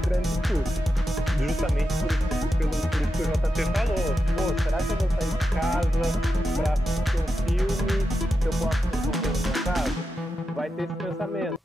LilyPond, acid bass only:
\new Staff \with { instrumentName = "Acid bass" } { \clef bass \time 4/4 \tempo 4 = 145 e16 r16 e16 f16 e16 e16 b16 r16 e16 e16 e16 dis16 e16 r16 b16 e'16 | e16 e16 dis16 b16 r16 f16 b16 e'16 e16 e16 r16 e16 e16 gis16 e16 e16 | e16 r16 e16 f16 e16 e16 b16 r16 e16 e16 e16 dis16 e16 r16 b16 e'16 | e16 e16 e16 b16 r16 f16 b16 e'16 e16 e8 b16 e'16 f16 b16 e'16 |
e16 r16 e16 f16 e16 e16 b16 r16 e16 e16 e16 dis16 e16 r16 b16 e'16 | e16 e16 e16 b16 r16 f16 b16 e'16 e16 e8 b16 e'16 f16 b16 e'16 | e16 r16 e16 f16 e16 e16 b16 r16 e16 e16 e16 dis16 e16 r16 b16 e'16 | }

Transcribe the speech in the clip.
grandes estúdios. Justamente por isso, pelo, por isso que o JP falou. Pô, será que eu vou sair de casa para assistir um filme se eu posso assistir no conforto da minha casa? Vai ter esse pensamento.